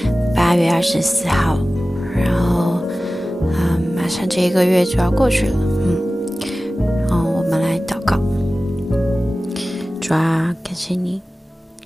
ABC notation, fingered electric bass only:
X:1
M:4/4
L:1/16
Q:"Swing 16ths" 1/4=71
K:Gblyd
V:1 name="Fingered electric bass" clef=bass
B,,,2 z4 G,,,4 B,,,2 z4 | E,,2 z4 z B,,, A,,,2 G,,,2 z4 | B,,,2 z4 G,,,4 B,,,2 z4 |]